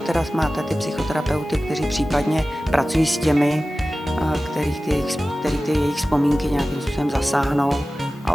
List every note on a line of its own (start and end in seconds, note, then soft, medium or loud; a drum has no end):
0.00 0.40 C#3 medium
0.00 0.40 F3 medium
0.00 2.63 G#3 medium
0.00 0.40 F4 medium
0.00 0.15 A#4 medium
0.14 0.25 C#2 medium
0.14 0.43 G#4 medium
0.14 closed hi-hat medium
0.42 0.53 G#1 loud
0.42 2.64 D#3 medium
0.42 1.06 G#3 medium
0.42 1.06 B3 medium
0.42 2.64 B3 medium
0.42 1.06 D#4 medium
0.42 1.06 G#4 medium
0.42 2.64 G#4 medium
0.42 0.98 C#5 loud
0.42 kick loud
0.42 closed hi-hat medium
0.70 0.81 G#2 loud
0.70 closed hi-hat medium
0.98 1.09 G#1 loud
0.98 1.27 B4 loud
0.98 snare loud
0.98 closed hi-hat medium
1.26 1.37 G#2 medium
1.26 1.54 G#4 medium
1.26 kick loud
1.26 closed hi-hat medium
1.54 1.65 G#1 loud
1.54 1.82 F#4 medium
1.54 kick loud
1.54 closed hi-hat medium
1.82 1.93 G#1 medium
1.82 2.30 G#3 medium
1.82 2.30 B3 medium
1.82 2.30 D#4 medium
1.82 2.30 G#4 medium
1.82 2.40 G#4 loud
1.82 closed hi-hat medium
1.96 2.07 G#1 loud
2.10 2.21 F#1 loud
2.10 snare loud
2.10 closed hi-hat medium
2.38 2.49 G#1 medium
2.38 2.96 A#4 loud
2.38 kick loud
2.38 closed hi-hat medium
2.67 2.77 D#2 loud
2.67 4.89 D#3 medium
2.67 3.30 F#3 medium
2.67 4.89 F#3 medium
2.67 4.89 A#3 medium
2.67 3.30 A#3 medium
2.67 7.11 D#4 medium
2.67 3.30 D#4 medium
2.67 3.30 A#4 medium
2.67 kick loud
2.67 closed hi-hat medium
2.95 3.05 D#3 loud
2.95 3.36 F4 medium
2.95 kick loud
2.95 closed hi-hat medium
3.23 3.33 D#2 loud
3.23 snare loud
3.23 closed hi-hat medium
3.37 3.78 F#4 medium
3.51 3.61 D#3 loud
3.51 closed hi-hat medium
3.79 3.89 D#2 loud
3.79 3.93 F#4 medium
3.79 kick loud
3.79 closed hi-hat medium
3.93 4.06 A#4 medium
4.07 4.17 D#2 loud
4.07 4.55 F#3 medium
4.07 4.55 A#3 medium
4.07 4.55 D#4 medium
4.07 4.55 F#4 medium
4.07 4.34 A#4 medium
4.07 closed hi-hat medium
4.21 4.31 D#2 loud
4.35 4.45 C#2 medium
4.35 4.64 A#4 medium
4.35 snare loud
4.35 closed hi-hat medium
4.63 4.73 D#2 medium
4.63 4.92 G#4 medium
4.63 closed hi-hat medium
4.91 5.01 F#1 loud
4.91 8.33 C#3 medium
4.91 5.55 F#3 medium
4.91 7.13 F#3 medium
4.91 5.55 A#3 medium
4.91 7.13 A#3 medium
4.91 5.55 C#4 medium
4.91 5.55 F#4 medium
4.91 5.18 C#5 loud
4.91 kick loud
4.91 closed hi-hat medium
5.19 5.29 F#2 loud
5.19 5.74 A#4 medium
5.19 closed hi-hat medium
5.47 5.57 F#1 loud
5.47 snare loud
5.47 closed hi-hat medium
5.75 5.85 F#2 medium
5.75 6.58 A#4 loud
5.75 kick medium
5.75 closed hi-hat medium
6.03 6.14 F#1 loud
6.03 kick loud
6.03 closed hi-hat medium
6.31 6.41 F#1 loud
6.31 6.79 F#3 medium
6.31 6.79 A#3 medium
6.31 6.79 C#4 medium
6.31 6.79 F#4 medium
6.31 closed hi-hat medium
6.45 6.55 F#1 loud
6.59 6.70 F1 medium
6.59 6.85 A#4 medium
6.59 snare loud
6.59 closed hi-hat medium
6.87 6.97 F#1 medium
6.87 7.13 G#4 medium
6.87 kick loud
6.87 closed hi-hat medium
7.15 7.26 C#2 loud
7.15 8.33 F3 medium
7.15 8.33 G#3 medium
7.15 7.79 G#3 medium
7.15 7.79 C#4 medium
7.15 8.33 F4 medium
7.15 7.79 F4 medium
7.15 7.79 G#4 medium
7.15 7.71 C#5 loud
7.15 kick loud
7.15 closed hi-hat medium
7.43 7.54 C#3 loud
7.43 kick loud
7.43 closed hi-hat medium
7.71 7.82 C#2 loud
7.71 7.99 B4 medium
7.71 snare loud
7.71 closed hi-hat medium
7.99 8.10 C#3 loud
7.99 8.07 A#4 medium
7.99 closed hi-hat medium
8.27 8.33 C#2 loud
8.27 8.33 G#4 medium
8.27 kick loud
8.27 closed hi-hat medium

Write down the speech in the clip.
teda máte ty psychoterapeuty, kteří případně pracují s těmi, eh, který ty který ty jejich vzpomínky nějakým způsobem zasáhnou a